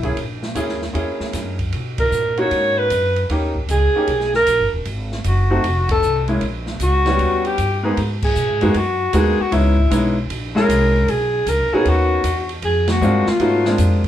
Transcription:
Already playing: upright bass B1, alto saxophone E4
0.03 upright piano A#3 C#4 E4 G#4, kick, ride
0.16 upright bass A#1, kick, ride
0.43 snare
0.55 upright bass D#2, upright piano A#3 C#4 E4 G#4, kick, hi-hat pedal, ride
0.69 snare
0.82 snare
0.93 upright bass E2, upright piano A#3 C#4 E4 G#4, kick, ride
1.20 muted upright bass stroke, snare
1.33 upright bass F#2, kick, snare, hi-hat pedal, ride
1.59 kick, ride
1.73 upright bass B2, kick, ride
1.98 alto saxophone A#4, kick, ride
2.11 upright bass A#2, hi-hat pedal
2.37 upright piano A#3 C#4 D#4 F#4, alto saxophone C#5, ride
2.51 upright bass G#2, kick, ride
2.78 alto saxophone B4
2.90 upright bass F#2, kick, hi-hat pedal, ride
3.16 ride
3.29 upright bass D#2, upright piano A#3 C#4 D#4 G4, kick, ride
3.55 kick
3.69 upright bass C#2, alto saxophone G#4, kick, hi-hat pedal, ride
3.94 upright piano A#3 C#4 D#4 G4, muted upright bass stroke
4.07 upright bass B1, kick, ride
4.21 snare
4.34 alto saxophone A#4, snare
4.46 upright bass A#1, kick, hi-hat pedal, ride
4.59 upright bass G1
4.73 upright bass D#1
4.85 upright bass G#1, kick, ride
5.12 snare
5.24 upright bass F#1, alto saxophone F#4, kick, hi-hat pedal, ride
5.50 upright piano A3 C4 D#4 F#4
5.64 upright bass F1, kick, ride
5.89 alto saxophone A4, kick, ride
6.02 upright bass C2, hi-hat pedal
6.28 upright piano G#3 A#3 C#4 E4, ride
6.41 upright bass A#1, kick, ride
6.66 snare
6.80 upright bass C#2, alto saxophone F#4, kick, hi-hat pedal, ride
7.06 upright piano G3 B3 C#4 F#4, snare, ride
7.19 upright bass D#2, kick, ride
7.45 alto saxophone G4, ride
7.58 upright bass G2, kick, hi-hat pedal, ride
7.83 upright piano G#2 A#3 B3 D#4 G#4
7.97 upright bass G#2, kick, ride
8.22 alto saxophone G#4, kick, crash
8.35 upright bass B2, hi-hat pedal
8.50 upright bass G#2
8.61 upright bass F#2, upright piano G#3 A#3 B3 D#4 F#4, ride
8.74 upright bass F#2, alto saxophone F#4, kick, ride
9.13 upright bass D#2, upright piano G#3 A#3 B3 D#4 F#4, alto saxophone G#4, kick, hi-hat pedal, ride
9.40 alto saxophone F#4, muted upright bass stroke
9.51 upright bass C#2, upright piano G#3 B3 C#4 D#4 E4, alto saxophone E4, kick, ride
9.78 kick
9.91 upright bass B1, upright piano G#3 B3 C#4 D#4 E4, kick, hi-hat pedal, ride
10.30 upright bass A#1, kick, ride
10.55 upright piano G#3 A#3 C#4 E4 G#4, alto saxophone A#4, snare
10.69 upright bass C2, kick, hi-hat pedal, ride
11.08 upright bass B1, alto saxophone G#4, kick, ride
11.46 upright bass C#2, alto saxophone A#4, kick, hi-hat pedal, ride
11.59 upright bass B1
11.72 upright bass A#1, upright piano A#3 B3 C#4 D#4 F#4, alto saxophone G#4
11.85 upright bass D#2, alto saxophone F#4, kick, ride
12.24 upright bass E2, kick, hi-hat pedal, ride
12.49 ride
12.62 upright bass F2, alto saxophone G#4, kick, ride
12.88 alto saxophone F#4, snare, ride
13.01 upright bass G2, upright piano G#3 A#3 C4 D4 F4, hi-hat pedal
13.27 alto saxophone F4, muted upright bass stroke, snare
13.40 upright bass G#2, upright piano A3 B3 C#4 D#4 F#4, kick, ride
13.65 upright piano G#3 A#3 C4 D4 F4, snare
13.78 upright bass F2, kick, hi-hat pedal, ride
14.04 kick, ride

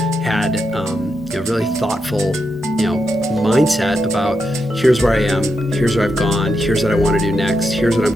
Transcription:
Already playing: marimba A4 C#5
0.00 marimba A5
0.12 maracas
0.28 marimba A3
0.42 marimba E5, maracas
0.57 marimba C#5, maracas
0.71 marimba C#5
0.86 marimba B3, maracas
1.31 marimba D5, maracas
1.46 maracas
1.60 marimba B3 E5
1.75 marimba D5, maracas
1.90 maracas
2.04 marimba D3
2.19 marimba A4, maracas
2.34 marimba F#4, maracas
2.63 marimba A3, maracas
2.78 kalimba A3, maracas
2.93 marimba C#5, kalimba F#5
3.07 marimba C#5, kalimba D5, maracas
3.22 kalimba C#5, marimba F#5, maracas
3.36 marimba A3, kalimba B4
3.51 kalimba A4 D5, marimba A5, maracas
3.66 maracas
3.81 marimba A3, kalimba B4
3.96 kalimba E4 B4, marimba E5, maracas
4.10 marimba C#5, maracas
4.24 kalimba E4 B4, marimba C#5
4.40 marimba C#3, kalimba F#5, maracas
4.55 kalimba C#3, maracas
4.70 marimba E4, kalimba A4
4.84 marimba E4, kalimba F#4, maracas
4.99 kalimba E4, marimba A4, maracas
5.14 marimba C#3 F#4, kalimba D4
5.29 kalimba C#4 F#4, marimba C#5, maracas
5.43 maracas
5.58 marimba C#3, kalimba D4
5.72 kalimba G#3 D4, marimba G#4, maracas
5.87 marimba E4, maracas
6.01 kalimba G#3 D4, marimba E4
6.16 marimba E3, kalimba A4, maracas
6.32 kalimba E3, maracas
6.46 marimba G#4, kalimba C#5
6.60 marimba G#4, kalimba A4, maracas
6.75 kalimba G#4, marimba C#5, maracas
6.90 marimba E3 A4, kalimba F#4
7.04 kalimba E4 A4, marimba A5, maracas
7.19 maracas
7.33 marimba A3, kalimba B4
7.48 kalimba A3, marimba E5, maracas
7.62 marimba C#5, maracas
7.77 kalimba E4 B4, marimba C#5
7.91 marimba B3, maracas
8.06 kalimba B3, maracas

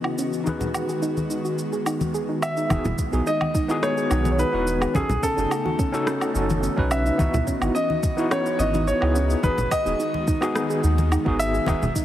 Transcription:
Already playing: tine electric piano C#3 D#4 E4 F#4 G#4 B4, analog synth pad E3 B3 C#4 F#4 D#5
0.04 synth arpeggio sound E4, low woodblock
0.18 synth arpeggio sound C#4, shaker
0.33 shaker
0.44 analog synth pad D#3 G#3, tine electric piano D#4 F#4 G#4, synth arpeggio sound D#4, high conga, shaker
0.49 tine electric piano B4
0.61 synth arpeggio sound F#4, low conga, shaker
0.74 low woodblock, shaker
0.89 synth arpeggio sound G#4, shaker
1.02 synth arpeggio sound D#4, shaker
1.17 high conga, shaker
1.30 synth arpeggio sound D#4, shaker
1.45 synth arpeggio sound F#4, shaker
1.58 shaker
1.73 synth arpeggio sound G#4, shaker
1.86 synth arpeggio sound D#4, low woodblock, shaker
2.01 high conga, shaker
2.14 synth arpeggio sound G#4, shaker
2.29 synth arpeggio sound D#4
2.42 grand piano E5, low woodblock, shaker
2.57 synth arpeggio sound D#4, shaker
2.69 sub bass E1, analog synth pad D#3 G#3 B3, tine electric piano B3 D#4 F#4 G#4, synth arpeggio sound D#4, kick, high conga, low woodblock, shaker
2.85 sub bass E1, synth arpeggio sound E4, low conga, shaker
2.98 kick, shaker
3.12 sub bass B1, tine electric piano B3 D#4 F#4 G#4, synth arpeggio sound G#4, shaker
3.27 synth arpeggio sound D#4, grand piano D#5, shaker
3.41 high conga, low woodblock
3.55 synth arpeggio sound D#4, kick, shaker
3.68 tine electric piano B3 D#4 F#4 G#4, synth arpeggio sound E4, shaker
3.83 grand piano C#5, cross-stick, shaker
3.97 synth arpeggio sound G#4, shaker
4.09 sub bass B1, tine electric piano B3 D#4 F#4 G#4, synth arpeggio sound D#4, low woodblock, shaker
4.25 high conga, shaker
4.32 grand piano C#5
4.39 synth arpeggio sound D#4, grand piano B4, shaker
4.52 sub bass E1, tine electric piano B3 D#4 F#4 B4, synth arpeggio sound E4
4.67 shaker
4.81 synth arpeggio sound G#4, low woodblock, shaker
4.94 sub bass B1, analog synth pad C#3 A3 D#4, tine electric piano C#4 D#4 F#4 A4, synth arpeggio sound C#4, grand piano G#4, kick, high conga, shaker
5.09 sub bass B1, low conga, shaker
5.23 synth arpeggio sound C#4, grand piano A4, kick, shaker
5.36 sub bass F#1, tine electric piano C#4 D#4 F#4 G#4, synth arpeggio sound D#4, shaker
5.51 low woodblock, shaker
5.65 synth arpeggio sound F#4, high conga
5.79 synth arpeggio sound C#4, kick, shaker
5.92 tine electric piano C#4 D#4 F#4 A4, shaker
6.07 synth arpeggio sound C#4, cross-stick, shaker
6.21 synth arpeggio sound D#4, low woodblock, shaker
6.34 sub bass F#1, tine electric piano C#4 D#4 F#4 A4, shaker
6.50 synth arpeggio sound F#4, high conga, shaker
6.63 synth arpeggio sound C#4, shaker
6.76 sub bass B1, tine electric piano C#4 D#4 F#4 B4, kick
6.91 synth arpeggio sound C#4, grand piano E5, low woodblock, shaker
7.06 synth arpeggio sound D#4, shaker
7.18 sub bass C#2, analog synth pad E3 F#4 D#5, tine electric piano B3 D#4 E4 F#4, kick, high conga, shaker
7.34 sub bass C#2, synth arpeggio sound E4, low conga, shaker
7.47 synth arpeggio sound C#4, kick, shaker
7.60 sub bass G#1, tine electric piano B3 D#4 E4 F#4, low woodblock, shaker
7.75 synth arpeggio sound C#4, grand piano D#5, shaker
7.90 synth arpeggio sound D#4, high conga
8.03 kick, shaker
8.17 tine electric piano B3 D#4 E4 F#4, synth arpeggio sound E4, shaker
8.31 synth arpeggio sound C#4, grand piano C#5, cross-stick, low woodblock, shaker
8.46 shaker
8.59 sub bass G#1, tine electric piano B3 D#4 E4 F#4, synth arpeggio sound C#4, grand piano D#5, shaker
8.74 synth arpeggio sound D#4, high conga, shaker
8.87 grand piano C#5, shaker
9.01 sub bass C#2, tine electric piano B3 D#4 E4 G#4, synth arpeggio sound E4, low woodblock
9.15 synth arpeggio sound C#4, shaker
9.30 shaker
9.43 sub bass G#1, analog synth pad D#3 G#3, tine electric piano B3 D#4 F#4 G#4, synth arpeggio sound D#4, grand piano B4, kick, high conga, shaker
9.58 sub bass G#1, synth arpeggio sound F#4, low conga, shaker
9.71 grand piano D#5, kick, low woodblock, shaker
9.85 sub bass D#1, tine electric piano B3 D#4 F#4 G#4, synth arpeggio sound G#4, shaker
10.00 synth arpeggio sound D#4, shaker
10.14 high conga
10.27 synth arpeggio sound D#4, kick, shaker
10.41 tine electric piano B3 D#4 F#4 G#4, synth arpeggio sound F#4, low woodblock, shaker
10.55 cross-stick, shaker
10.70 synth arpeggio sound G#4, shaker
10.84 sub bass D#2, synth arpeggio sound D#4, shaker
10.98 high conga, shaker
11.12 synth arpeggio sound D#4, low woodblock, shaker
11.25 sub bass G#1, tine electric piano B3 D#4 F#4 G#4, synth arpeggio sound F#4, kick
11.39 grand piano E5, shaker
11.54 synth arpeggio sound G#4, shaker
11.66 sub bass E1, tine electric piano B3 D#4 F#4 G#4, synth arpeggio sound D#4, kick, high conga, low woodblock, shaker
11.82 sub bass E1, low conga, shaker
11.96 synth arpeggio sound D#4, kick, shaker

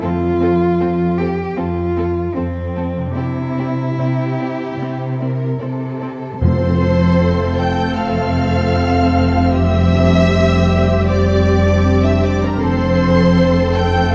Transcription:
Already playing: harp F3 C4 D4 F4 A4
0.01 cello section F2, viola section C4, cello F4, violin section A4 C5
0.41 viola section C4, violin section A4 C5
0.80 cello section F2, viola section C4, violin section A4 C5
1.18 viola section C4, cello G4, violin section A4 C5
1.56 cello section F2, viola section C4, cello F4, violin section A4 C5
1.96 viola section C4, violin section A4 C5
2.34 cello section F2, cello C4, viola section C4, violin section A4 C5
2.74 viola section C4, violin section A4 C5
2.97 harp C3
3.01 harp C4
3.06 harp D4
3.10 cello E4, harp G4
3.15 cello section C3, viola section C4, violin section G4 D5
3.57 viola section C4, violin section G4 D5
3.98 cello section C3, viola section C4, violin section G4 D5
4.38 viola section C4, violin section D5
4.78 cello section C3, viola section C4, violin section D5
5.19 viola section C4, violin section A#4 D5
5.58 cello section C3, viola section C4, violin section A4 D5
6.00 viola section C4, violin section D5
6.41 double bass section F1, timpani F2, cello section F2, harp F3, french horn section A3 C4, viola section C4 A4, violin section C5 C6, flute section C5
6.62 harp C4
6.81 harp F4
7.01 harp A4
7.20 harp C5
7.39 harp F5
7.58 violin section G5 G6, flute section G5, harp A5
7.78 harp C6
7.96 flute section F5, violin section F5 F6, harp A5
8.17 harp F5
8.36 harp C5
8.56 harp F4
8.75 harp C4
8.94 harp F4
9.14 harp C4
9.34 harp F4
9.52 harp F3, french horn section G3, viola section G4, violin section E5 E6, flute section E5
9.73 harp C4
9.93 harp D4
10.12 harp G4
10.31 harp C5
10.50 harp D5
10.69 harp G5
10.88 harp C6
11.07 violin section D5 D6, flute section D5, harp G5
11.26 harp D5
11.45 harp C5
11.65 harp D4
11.85 harp C4
12.04 harp D4, violin section E5 E6, flute section E5
12.23 harp C4, violin section D5 D6, flute section D5
12.43 harp D4, flute section A#4, violin section A#4 A#5
12.61 double bass section F1, cello section F2, harp F3, french horn section A3 C4, viola section C4 A4, violin section C5 C6, flute section C5
12.81 harp C4
13.00 harp F4
13.19 harp A4
13.38 harp C5
13.75 violin section G5 G6, flute section G5, harp A5
13.96 harp C6

